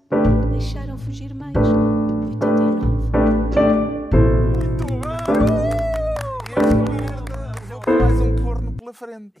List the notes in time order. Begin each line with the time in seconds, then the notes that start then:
0.12 A3 D4 G4 B4
0.24 A1
1.54 A1 A3 D4 G4 B4
2.41 A3 D4 G4 B4
2.83 A1
3.14 A3 D4 G4 B4
3.56 A3 D4 G4 D5
4.11 A1 B2 E4 A4 C5
5.28 A3 D4 G4 B4
5.40 A1
6.56 A3 D4 G4 B4
6.70 A1
7.87 B3 E4 A4 C5
8.00 A1